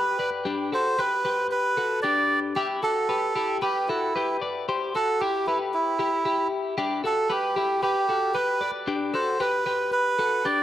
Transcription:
Already playing: clean electric guitar G4 B4, melodica B4
0.19 clean electric guitar B4 D5
0.45 clean electric guitar D4 G4
0.72 clean electric guitar F#4 A4, melodica C5
0.99 clean electric guitar G4 B4, melodica B4
1.25 clean electric guitar G4 B4
1.51 melodica B4
1.77 clean electric guitar F#4 A4
2.02 clean electric guitar D4 G4, melodica D5
2.56 clean electric guitar E4 G4, melodica G4
2.83 clean electric guitar F#4 A4, melodica A4
3.09 clean electric guitar G4 B4
3.36 clean electric guitar E4 G4
3.62 melodica G4, clean electric guitar G4 B4
3.88 melodica E4, clean electric guitar F#4 A4
4.16 clean electric guitar G4 B4
4.42 clean electric guitar B4 D5
4.69 clean electric guitar G4 C5
4.95 clean electric guitar F#4 A4, melodica A4
5.20 clean electric guitar E4 G4, melodica G4
5.47 melodica E4, clean electric guitar G4 B4
5.74 melodica E4
5.99 clean electric guitar E4 G4
6.25 clean electric guitar E4 G4
6.78 clean electric guitar D4 G4
7.04 clean electric guitar F#4 A4, melodica A4
7.30 clean electric guitar G4 B4, melodica G4
7.56 clean electric guitar E4 G4
7.83 melodica G4, clean electric guitar G4 B4
8.09 clean electric guitar F#4 A4
8.34 clean electric guitar G4 B4, melodica B4
8.61 clean electric guitar B4 D5
8.88 clean electric guitar D4 G4
9.14 clean electric guitar F#4 A4, melodica C5
9.40 clean electric guitar G4 B4, melodica B4
9.66 clean electric guitar G4 B4
9.92 melodica B4
10.19 clean electric guitar F#4 A4
10.45 clean electric guitar D4 G4, melodica D5

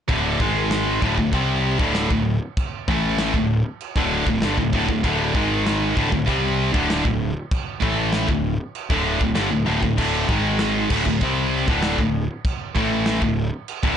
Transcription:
0.09 picked electric bass D1, distorted electric guitar D2 A2 D3, kick, china
0.40 picked electric bass G#1, distorted electric guitar G#2 D#3 G#3, kick
0.71 snare, china
1.02 picked electric bass D1, distorted electric guitar D2 A2, kick
1.17 picked electric bass D1, distorted electric guitar D2 A2, kick
1.32 picked electric bass C2, distorted electric guitar C3 G3 C4, kick, china
1.79 picked electric bass D1, distorted electric guitar D2 A2 D3, kick
1.95 snare, china
2.10 picked electric bass D1, distorted electric guitar D2 A2, kick
2.57 kick, china
2.88 picked electric bass A1, distorted electric guitar A2 E3 A3, kick
3.18 snare, china
3.34 picked electric bass D1, distorted electric guitar D2 A2, kick
3.81 china
3.96 picked electric bass D1, distorted electric guitar D2 A2 D3, kick
4.26 picked electric bass D1, distorted electric guitar D2 A2, kick
4.42 picked electric bass G1, distorted electric guitar G2 D3, snare, china
4.57 picked electric bass D1, distorted electric guitar D2 A2, kick
4.73 picked electric bass D1, distorted electric guitar D2 A2, kick
4.88 picked electric bass D1, distorted electric guitar D2 A2, kick
5.04 picked electric bass D1, distorted electric guitar D2 A2 D3, kick, china
5.35 picked electric bass G#1, distorted electric guitar G#2 D#3 G#3, kick
5.66 snare, china
5.96 picked electric bass D1, distorted electric guitar D2 A2, kick
6.12 picked electric bass D1, distorted electric guitar D2 A2, kick
6.27 picked electric bass C2, distorted electric guitar C3 G3 C4, kick, china
6.73 picked electric bass D1, distorted electric guitar D2 A2 D3, kick
6.90 snare, china
7.04 picked electric bass D1, distorted electric guitar D2 A2, kick
7.51 kick, china
7.82 picked electric bass A1, distorted electric guitar A2 E3 A3, kick
8.13 snare, china
8.28 picked electric bass D1, distorted electric guitar D2 A2, kick
8.75 china
8.90 picked electric bass D1, distorted electric guitar D2 A2 D3, kick
9.20 picked electric bass D1, distorted electric guitar D2 A2, kick
9.35 picked electric bass G1, distorted electric guitar G2 D3, snare, china
9.51 picked electric bass D1, distorted electric guitar D2 A2
9.66 picked electric bass D1, distorted electric guitar D2 A2, high tom
9.82 picked electric bass D1, distorted electric guitar D2 A2, kick
9.97 picked electric bass D1, distorted electric guitar D2 A2 D3, kick, china, crash
10.29 picked electric bass G#1, distorted electric guitar G#2 D#3 G#3, kick
10.59 snare, china
10.90 picked electric bass D1, distorted electric guitar D2 A2, kick, crash
11.06 picked electric bass D1, distorted electric guitar D2 A2, kick
11.21 picked electric bass C2, distorted electric guitar C3 G3 C4, kick, china
11.68 picked electric bass D1, distorted electric guitar D2 A2 D3, kick
11.82 snare, china
11.98 picked electric bass D1, distorted electric guitar D2 A2, kick
12.45 kick, china
12.75 picked electric bass A1, distorted electric guitar A2 E3 A3, kick
13.06 snare, china
13.21 picked electric bass D1, distorted electric guitar D2 A2, kick
13.68 china
13.83 picked electric bass D1, distorted electric guitar D2 A2 D3, kick

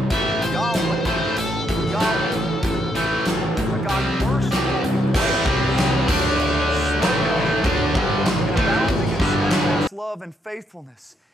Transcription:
0.10 fingered electric bass A1, distorted electric guitar A2 E3 A3, lead electric guitar E5, kick, closed hi-hat
0.42 distorted electric guitar A2 E3, lead electric guitar C5, closed hi-hat
0.74 fingered electric bass A1, distorted electric guitar A2 E3, snare, closed hi-hat
1.05 fingered electric bass A1, distorted electric guitar A2 E3 A3, lead electric guitar C5, kick, closed hi-hat
1.37 fingered electric bass A1, distorted electric guitar A2 E3, lead electric guitar A4, closed hi-hat
1.69 fingered electric bass A1, distorted electric guitar A2 E3, kick, closed hi-hat
1.87 snare
2.00 fingered electric bass A1, distorted electric guitar A2 E3 A3, snare, closed hi-hat
2.31 fingered electric bass A1, distorted electric guitar A2 E3, closed hi-hat
2.63 fingered electric bass A1, distorted electric guitar A2 E3, kick, closed hi-hat
2.94 fingered electric bass A1, distorted electric guitar A2 E3 A3, closed hi-hat
3.26 fingered electric bass A1, distorted electric guitar A2 E3, snare, closed hi-hat
3.57 fingered electric bass A2, distorted electric guitar A2 E3, kick, closed hi-hat
3.88 fingered electric bass C2, distorted electric guitar C3 G3 C4, closed hi-hat
4.20 fingered electric bass C2, distorted electric guitar C3 G3, kick, closed hi-hat
4.51 fingered electric bass C2, distorted electric guitar C3 G3 C4, snare, closed hi-hat
4.83 fingered electric bass G2, distorted electric guitar C3 G3, closed hi-hat
5.14 fingered electric bass A1, distorted electric guitar A2 E3 A3, kick, crash
5.45 fingered electric bass C2, distorted electric guitar C3 G3 C4, kick
5.78 snare, crash
6.08 fingered electric bass D2, distorted electric guitar D3 A3 D4, kick, crash
6.40 crash
7.01 fingered electric bass A1, distorted electric guitar A2 E3 A3, snare, crash
7.64 fingered electric bass D2, distorted electric guitar D3 A3 D4, kick, crash
7.95 fingered electric bass G1, distorted electric guitar G2 D3 G3, kick
8.26 fingered electric bass A1, distorted electric guitar A2 E3, snare, crash
8.56 fingered electric bass A1, distorted electric guitar A2 E3 A3, kick
8.88 fingered electric bass A1, distorted electric guitar A2 E3, kick, crash
9.06 snare
9.20 fingered electric bass G1, distorted electric guitar G2 D3 G3, kick
9.50 snare, crash

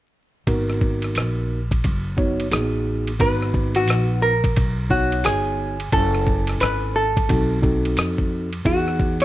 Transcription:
0.47 upright bass G#1, tine electric piano B3 D#4 F#4 A#4, kick, ride
0.70 cross-stick
0.81 kick
1.02 cross-stick, ride
1.15 upright bass A#1, cross-stick, hi-hat pedal, ride
1.71 kick, ride
1.84 upright bass F#1, kick, ride
2.17 tine electric piano B3 D#4 F#4 C#5, kick
2.40 ride
2.51 upright bass A1, tine electric piano A#3 D#4 F#4 G#4, cross-stick, hi-hat pedal, ride
2.58 tine electric piano B3
3.07 ride
3.19 upright bass G#1, tine electric piano B3 D#4 F#4 B4, hollow-body jazz guitar B4, kick, ride
3.42 cross-stick
3.54 kick
3.75 hollow-body jazz guitar F#4, cross-stick, ride
3.88 upright bass A#1, cross-stick, hi-hat pedal, ride
4.22 hollow-body jazz guitar A#4
4.44 kick, ride
4.56 upright bass B1, kick, ride
4.90 tine electric piano B3 D#4 F#4 C#5, hollow-body jazz guitar F#4, kick
5.12 ride
5.24 upright bass G1, hollow-body jazz guitar G#4, cross-stick, hi-hat pedal, ride
5.80 ride
5.92 upright bass F#1, tine electric piano C#4 E4 A4 G#5, hollow-body jazz guitar A4, kick, ride
6.15 cross-stick
6.27 kick
6.47 cross-stick, ride
6.60 upright bass G#1, hollow-body jazz guitar B4, cross-stick, hi-hat pedal, ride
6.96 hollow-body jazz guitar A4
7.17 kick, ride
7.29 upright bass B1, tine electric piano C4 D#4 F#4 A4, kick, ride
7.62 tine electric piano C4 D#4 F#4 A4, kick
7.85 ride
7.97 upright bass F2, cross-stick, hi-hat pedal, ride
8.18 kick
8.53 ride
8.65 upright bass E2, tine electric piano B3 D#4 F#4 G#4, hollow-body jazz guitar F#4, kick, ride
8.88 cross-stick
9.00 kick
9.20 ride

